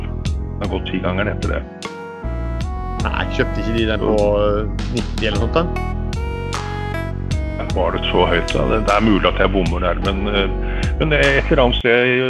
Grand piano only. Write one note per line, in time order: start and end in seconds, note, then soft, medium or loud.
0.00 0.59 E3 medium
0.00 0.60 G#3 medium
0.00 0.61 B3 medium
0.00 0.62 D#4 medium
0.00 0.66 G4 medium
0.00 0.67 G#4 medium
0.61 2.94 E3 medium
0.61 2.95 G#3 medium
0.66 2.96 A#3 medium
0.66 2.97 C#4 medium
0.70 2.99 F#4 medium
2.97 5.30 E3 medium
2.97 5.31 G#3 medium
3.02 5.32 A#3 medium
3.02 5.33 C#4 medium
3.06 5.34 D#5 medium
5.31 7.64 E3 medium
5.31 5.41 G3 medium
5.36 7.66 B3 medium
5.36 7.68 D#5 medium
5.40 7.68 G#3 medium
5.40 7.69 F#4 medium
7.68 10.00 E3 medium
7.68 10.01 G#3 medium
7.72 10.02 B3 medium
7.72 10.03 D#5 medium
7.76 10.04 F#4 medium
10.02 11.81 E3 medium
10.02 11.81 G#3 medium
10.06 11.81 A#3 medium
10.06 11.81 C#4 medium
10.11 10.14 F4 medium
10.17 11.81 F#4 medium